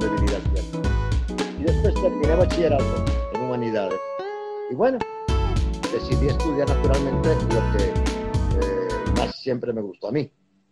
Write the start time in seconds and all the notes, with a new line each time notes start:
Already playing: B4
0.00 B1 E3 C#4 D#4 E4 B4, closed hi-hat
0.17 B1, kick, closed hi-hat
0.28 snare, clap, closed hi-hat
0.45 kick
0.56 open hi-hat
0.73 E3 C#4 D#4 B4, closed hi-hat
0.84 G#1 F#4 G#4 B4, kick, closed hi-hat
1.12 kick, snare, closed hi-hat
1.28 F#3 B3 D#4 G#4, closed hi-hat
1.39 G#4, snare, clap, closed hi-hat
1.58 D#2
1.68 D#2 A4, kick, open hi-hat
1.84 kick, closed hi-hat
1.95 F#3 A3 D#4 G#4 B4, closed hi-hat
2.02 B3
2.23 F#1 F#4 G#4 B4 D#5, kick, closed hi-hat
2.40 F#1, kick, closed hi-hat
2.51 F#3 B3 D#4 G#4, snare, clap, closed hi-hat
2.69 G#1
2.79 F#1 F#3 A3 E4 G#4 A4 C#5, open hi-hat
2.96 F1, closed hi-hat
3.07 kick, snare
3.35 A4
3.91 C#5
4.19 G#4
5.01 A4
5.28 F#1 E3 F#3 A3 C#4 E4 F#4 A4, kick, closed hi-hat, tambourine
5.56 kick, snare, closed hi-hat, tambourine
5.74 closed hi-hat
5.84 C#5, snare, clap, closed hi-hat, tambourine
6.02 C#2
6.12 C#2, kick, open hi-hat, tambourine
6.29 kick, closed hi-hat
6.40 B4, closed hi-hat, tambourine
6.67 B1 E4 F#4 A4, kick, closed hi-hat, tambourine
6.84 B1 F#3 C#4 E4 A4, kick, closed hi-hat
6.95 snare, clap, closed hi-hat, tambourine
7.12 C#2 F#3 C#4 E4 A4
7.22 B1 B2 F#3 B3 D#4 G#4 A4 B4, open hi-hat
7.30 A4
7.40 A#1, closed hi-hat
7.51 B1 D#4 A4 B4, closed hi-hat, tambourine
7.79 snare, closed hi-hat, tambourine
7.96 kick, closed hi-hat
8.07 snare, clap, closed hi-hat, tambourine
8.24 F#1
8.34 F#1, kick, open hi-hat, tambourine
8.51 kick, closed hi-hat
8.62 B4, closed hi-hat, tambourine
8.89 A1 D#4 A4 B4, closed hi-hat, tambourine
9.06 A1 F#3 B3 D#4 A4, kick, closed hi-hat
9.17 snare, clap, closed hi-hat, tambourine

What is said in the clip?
debilidad siempre. Y después terminé bachillerato en humanidades. Y bueno, decidí estudiar naturalmente lo que eh, más siempre me gustó a mí,